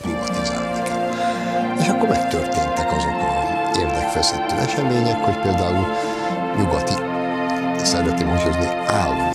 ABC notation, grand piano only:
X:1
M:4/4
L:1/8
Q:1/4=77
K:Bb
V:1 name="Grand piano"
(3B,,, F,, F (3c F F,, (3B,,, C F (3c F F,, | (3D,, A,, F (3d F A,, (3D,, D F (3d F A,, | (3F,, C, F (3c F C, (3F,, C F (3c F C, |]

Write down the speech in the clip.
privatizálni kell. És akkor megtörténtek azok a érdekfeszítő események, hogy például nyugati szeretném hangsúlyozni, állami